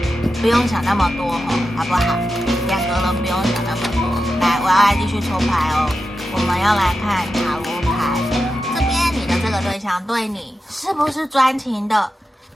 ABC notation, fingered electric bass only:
X:1
M:4/4
L:1/8
Q:"Swing" 1/4=123
K:Ebmix
V:1 name="Fingered electric bass" clef=bass
E,,,2 F,,,2 G,,,2 =A,,,2 | B,,,2 C,,2 =D,,2 B,,,2 | E,,,2 G,,,2 F,,,2 E,,,2 | A,,,2 F,,,2 _G,,,2 A,,, z |
B,,,2 C,, z D,,2 F,,2 |]